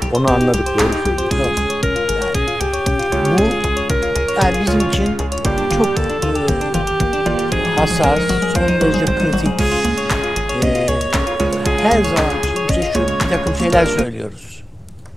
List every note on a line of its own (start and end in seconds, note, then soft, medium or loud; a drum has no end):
0.02 0.11 C2 medium
0.02 0.08 G4 medium
0.02 closed hi-hat medium
0.15 0.27 C5 medium
0.15 closed hi-hat soft
0.27 0.46 G1 medium
0.27 0.39 C4 medium
0.27 0.52 G4 loud
0.27 kick loud
0.27 closed hi-hat loud
0.40 0.47 D#4 loud
0.40 closed hi-hat soft
0.53 0.72 C2 medium
0.53 0.60 G4 medium
0.53 1.33 G4 loud
0.53 closed hi-hat medium
0.66 0.79 C5 medium
0.66 closed hi-hat soft
0.79 0.98 C2 medium
0.79 0.90 C4 medium
0.79 clap loud
0.79 closed hi-hat medium
0.92 0.99 D#4 loud
0.92 closed hi-hat soft
1.05 1.24 C2 medium
1.05 1.12 G4 medium
1.05 closed hi-hat soft
1.18 1.30 C5 medium
1.18 closed hi-hat soft
1.31 1.50 C#2 loud
1.31 3.09 C#3 medium
1.31 3.09 G#3 medium
1.31 1.42 C#4 medium
1.31 3.09 C#4 medium
1.31 3.09 F4 medium
1.31 1.82 G#4 loud
1.31 3.09 C#5 medium
1.31 kick loud
1.31 closed hi-hat loud
1.31 mid tom soft
1.44 1.50 F4 loud
1.44 closed hi-hat soft
1.57 1.66 C#2 medium
1.57 1.64 G#4 medium
1.57 closed hi-hat medium
1.70 1.82 C#5 medium
1.70 closed hi-hat soft
1.83 1.92 G#1 medium
1.83 1.94 C#4 medium
1.83 2.31 A#4 loud
1.83 kick loud
1.83 closed hi-hat medium
1.83 mid tom soft
1.95 2.02 F4 medium
1.95 closed hi-hat soft
2.08 2.27 G#1 medium
2.08 2.15 G#4 medium
2.08 closed hi-hat medium
2.21 2.34 C#5 medium
2.21 closed hi-hat soft
2.34 2.44 C#2 medium
2.34 2.46 C#4 medium
2.34 2.62 G#4 loud
2.34 kick loud
2.34 closed hi-hat loud
2.34 mid tom medium
2.47 2.54 F4 loud
2.47 closed hi-hat soft
2.60 2.79 C#2 medium
2.60 3.40 G4 loud
2.60 2.67 G#4 medium
2.60 closed hi-hat medium
2.73 2.86 C#5 medium
2.73 closed hi-hat soft
2.86 2.95 C#2 loud
2.86 2.97 C#4 medium
2.86 kick loud
2.86 closed hi-hat medium
2.86 mid tom medium
2.99 3.06 F4 loud
2.99 closed hi-hat soft
3.12 3.21 C#2 medium
3.12 3.35 C#3 medium
3.12 3.35 G#3 medium
3.12 3.35 C#4 medium
3.12 3.35 F4 medium
3.12 3.19 G#4 medium
3.12 3.35 C#5 loud
3.12 closed hi-hat soft
3.25 3.37 C#5 medium
3.25 closed hi-hat soft
3.38 3.47 C#2 medium
3.38 4.64 C#3 medium
3.38 4.64 G#3 medium
3.38 4.64 C#4 medium
3.38 3.49 C#4 medium
3.38 4.64 F4 medium
3.38 3.89 G#4 loud
3.38 4.64 C#5 medium
3.38 kick loud
3.38 closed hi-hat loud
3.38 mid tom medium
3.51 3.57 F4 loud
3.51 closed hi-hat soft
3.64 3.82 C#2 loud
3.64 3.70 G#4 medium
3.64 kick medium
3.64 closed hi-hat medium
3.76 3.89 C#5 medium
3.76 closed hi-hat soft
3.89 4.08 C#2 medium
3.89 4.01 C#4 medium
3.89 4.43 A#4 loud
3.89 kick loud
3.89 closed hi-hat medium
3.89 mid tom medium
4.02 4.09 F4 medium
4.02 closed hi-hat soft
4.15 4.25 C#2 loud
4.15 4.22 G#4 medium
4.15 closed hi-hat medium
4.28 4.41 C#5 medium
4.28 closed hi-hat soft
4.41 4.60 G#1 medium
4.41 4.52 C#4 medium
4.41 4.69 G#4 loud
4.41 kick loud
4.41 closed hi-hat loud
4.41 mid tom medium
4.54 4.61 F4 loud
4.54 closed hi-hat soft
4.67 4.86 C#2 medium
4.67 5.42 C#3 medium
4.67 5.42 G#3 medium
4.67 5.42 C#4 medium
4.67 5.42 F4 medium
4.67 5.18 F4 medium
4.67 4.74 G#4 medium
4.67 5.42 C#5 medium
4.67 closed hi-hat medium
4.80 4.92 C#5 medium
4.80 closed hi-hat soft
4.93 5.12 C#2 medium
4.93 5.04 C#4 medium
4.93 kick loud
4.93 closed hi-hat medium
4.93 mid tom medium
5.06 5.13 F4 loud
5.06 closed hi-hat soft
5.19 5.38 C#2 medium
5.19 5.26 G#4 medium
5.19 closed hi-hat soft
5.32 5.44 C#5 medium
5.32 closed hi-hat soft
5.45 5.63 G1 loud
5.45 7.23 G2 medium
5.45 5.56 A#3 medium
5.45 7.23 A#3 medium
5.45 7.23 F4 medium
5.45 5.98 G4 loud
5.45 7.23 G4 medium
5.45 7.23 D5 medium
5.45 kick loud
5.45 closed hi-hat medium
5.45 mid tom medium
5.57 5.64 D4 loud
5.57 closed hi-hat soft
5.71 5.80 G1 medium
5.71 5.77 F4 medium
5.71 closed hi-hat medium
5.71 mid tom medium
5.84 5.96 G4 medium
5.84 closed hi-hat soft
5.96 6.06 D2 medium
5.96 6.08 A#3 medium
5.96 6.50 A4 loud
5.96 kick loud
5.96 closed hi-hat medium
5.96 mid tom medium
6.09 6.16 D4 loud
6.09 closed hi-hat soft
6.22 6.41 D2 medium
6.22 6.29 F4 medium
6.22 closed hi-hat medium
6.22 mid tom medium
6.35 6.48 G4 medium
6.35 closed hi-hat soft
6.48 6.58 G1 medium
6.48 6.59 A#3 medium
6.48 6.74 G4 medium
6.48 kick loud
6.48 closed hi-hat medium
6.48 mid tom medium
6.61 6.68 D4 loud
6.61 closed hi-hat soft
6.74 6.93 G1 medium
6.74 6.81 F4 medium
6.74 7.48 G4 loud
6.74 closed hi-hat medium
6.74 mid tom medium
6.87 6.99 G4 medium
6.87 closed hi-hat soft
7.00 7.09 G1 medium
7.00 7.11 A#3 medium
7.00 kick loud
7.00 closed hi-hat medium
7.00 mid tom medium
7.13 7.20 D4 medium
7.13 closed hi-hat soft
7.26 7.35 G1 medium
7.26 7.49 A#3 medium
7.26 7.32 F4 medium
7.26 7.49 F4 medium
7.26 7.49 G4 medium
7.26 7.49 D5 loud
7.26 closed hi-hat soft
7.26 mid tom medium
7.39 7.51 G4 medium
7.39 closed hi-hat soft
7.52 7.61 G#1 medium
7.52 8.78 G#2 medium
7.52 8.78 G#3 medium
7.52 7.63 C4 medium
7.52 8.78 D#4 medium
7.52 8.78 F#4 medium
7.52 8.00 G#4 loud
7.52 8.78 C5 medium
7.52 kick loud
7.52 closed hi-hat medium
7.52 mid tom medium
7.64 7.71 D#4 loud
7.64 closed hi-hat soft
7.64 mid tom medium
7.78 7.96 G#1 loud
7.78 7.84 F#4 medium
7.78 kick medium
7.78 closed hi-hat medium
7.78 mid tom medium
7.91 8.03 G#4 medium
7.91 closed hi-hat soft
7.91 mid tom medium
8.03 8.22 G#1 medium
8.03 8.15 C4 medium
8.03 8.57 A#4 loud
8.03 kick loud
8.03 closed hi-hat medium
8.03 mid tom loud
8.16 8.23 D#4 loud
8.16 closed hi-hat soft
8.16 mid tom medium
8.29 8.39 G#1 loud
8.29 8.36 F#4 medium
8.29 closed hi-hat medium
8.29 mid tom loud
8.42 8.55 G#4 medium
8.42 closed hi-hat soft
8.42 mid tom medium
8.55 8.74 D#2 medium
8.55 8.66 C4 medium
8.55 9.07 C5 loud
8.55 kick loud
8.55 closed hi-hat medium
8.55 mid tom loud
8.68 8.75 D#4 loud
8.68 closed hi-hat soft
8.68 mid tom medium
8.81 9.00 G#1 medium
8.81 9.56 G#2 medium
8.81 9.56 G#3 medium
8.81 9.56 D#4 medium
8.81 8.88 F#4 medium
8.81 9.56 F#4 medium
8.81 9.56 C5 medium
8.81 closed hi-hat medium
8.81 mid tom loud
8.94 9.06 G#4 medium
8.94 closed hi-hat soft
8.94 mid tom medium
9.07 9.26 G#1 medium
9.07 9.18 C4 medium
9.07 9.43 C5 loud
9.07 kick loud
9.07 closed hi-hat medium
9.07 mid tom loud
9.20 9.26 D#4 loud
9.20 closed hi-hat soft
9.20 mid tom medium
9.33 9.51 G#1 medium
9.33 9.39 F#4 medium
9.33 closed hi-hat soft
9.33 mid tom loud
9.46 9.58 G#4 medium
9.46 closed hi-hat soft
9.46 mid tom loud
9.59 9.77 C#2 loud
9.59 11.37 C#3 medium
9.59 11.37 G#3 medium
9.59 9.70 C#4 medium
9.59 11.37 C#4 medium
9.59 11.37 F4 medium
9.59 10.07 G#4 loud
9.59 11.37 C#5 medium
9.59 kick loud
9.59 closed hi-hat loud
9.59 crash loud
9.72 9.78 F4 loud
9.72 closed hi-hat soft
9.84 9.94 C#2 medium
9.84 9.91 G#4 medium
9.84 closed hi-hat medium
9.84 high conga medium
9.97 10.10 C#5 medium
9.97 closed hi-hat soft
10.10 10.20 G#1 medium
10.10 10.21 C#4 medium
10.10 10.64 G#4 medium
10.10 kick loud
10.10 clap loud
10.10 closed hi-hat medium
10.23 10.30 F4 loud
10.23 closed hi-hat soft
10.36 10.55 G#1 medium
10.36 10.43 G#4 medium
10.36 closed hi-hat medium
10.49 10.61 C#5 medium
10.49 closed hi-hat soft
10.62 10.71 C#2 medium
10.62 10.73 C#4 medium
10.62 10.90 D#5 loud
10.62 kick loud
10.62 closed hi-hat loud
10.62 high conga medium
10.75 10.82 F4 loud
10.75 closed hi-hat soft
10.88 11.06 C#2 medium
10.88 10.95 G#4 medium
10.88 11.14 C#5 medium
10.88 closed hi-hat medium
11.01 11.13 C#5 medium
11.01 closed hi-hat soft
11.14 11.23 C#2 medium
11.14 11.25 C#4 medium
11.14 11.50 C#5 loud
11.14 kick loud
11.14 clap loud
11.14 closed hi-hat loud
11.27 11.33 F4 loud
11.27 closed hi-hat soft
11.40 11.49 C#2 medium
11.40 11.62 C#3 loud
11.40 11.62 G#3 medium
11.40 11.62 C#4 medium
11.40 11.62 F4 medium
11.40 11.46 G#4 medium
11.40 11.62 C#5 loud
11.40 closed hi-hat soft
11.53 11.65 C#5 medium
11.53 closed hi-hat soft
11.66 11.75 C#2 medium
11.66 12.92 C#3 medium
11.66 12.92 G#3 medium
11.66 11.77 C#4 medium
11.66 12.92 C#4 medium
11.66 12.92 F4 medium
11.66 12.14 G#4 loud
11.66 12.92 C#5 medium
11.66 kick loud
11.66 closed hi-hat loud
11.78 11.85 F4 loud
11.78 closed hi-hat soft
11.91 12.10 C#2 loud
11.91 11.98 G#4 medium
11.91 closed hi-hat medium
11.91 high conga medium
12.04 12.17 C#5 medium
12.04 closed hi-hat soft
12.17 12.36 C#2 medium
12.17 12.28 C#4 medium
12.17 12.71 G#4 loud
12.17 kick loud
12.17 clap loud
12.17 closed hi-hat medium
12.30 12.37 F4 loud
12.30 closed hi-hat soft
12.43 12.52 C#2 loud
12.43 12.50 G#4 medium
12.43 closed hi-hat medium
12.56 12.68 C#5 medium
12.56 closed hi-hat soft
12.69 12.88 G#1 medium
12.69 12.80 C#4 medium
12.69 12.96 D#5 loud
12.69 kick loud
12.69 closed hi-hat medium
12.82 12.88 F4 loud
12.82 closed hi-hat soft
12.95 13.13 C#2 medium
12.95 13.69 C#3 medium
12.95 13.69 G#3 medium
12.95 13.69 C#4 medium
12.95 13.69 F4 medium
12.95 13.02 G#4 medium
12.95 13.20 C#5 loud
12.95 13.69 C#5 medium
12.95 closed hi-hat medium
12.95 high conga medium
13.08 13.20 C#5 medium
13.08 closed hi-hat soft
13.21 13.39 G#1 medium
13.21 13.32 C#4 medium
13.21 13.57 C#5 loud
13.21 kick loud
13.21 clap loud
13.21 closed hi-hat medium
13.21 high conga medium
13.34 13.40 F4 loud
13.34 closed hi-hat soft
13.46 13.65 C#2 medium
13.46 13.53 G#4 medium
13.46 closed hi-hat soft
13.59 13.72 C#5 medium
13.59 closed hi-hat soft
13.59 high conga medium
13.73 13.91 G1 loud
13.73 14.06 G2 medium
13.73 13.84 A#3 medium
13.73 14.06 A#3 medium
13.73 14.06 F4 medium
13.73 14.06 G4 medium
13.73 14.06 A#4 loud
13.73 14.06 D5 medium
13.73 kick loud
13.73 closed hi-hat medium
13.85 13.92 D4 loud
13.85 closed hi-hat soft
13.98 14.06 G1 medium
13.98 14.05 F4 medium
13.98 closed hi-hat medium
13.98 high conga medium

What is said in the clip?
Onu anladık. Doğru söylüyorsunuz. Doğru. Yani bu yani bizim için çok e, hassas, son derece kritik. e, her zaman için işte şu bir takım şeyler söylüyoruz.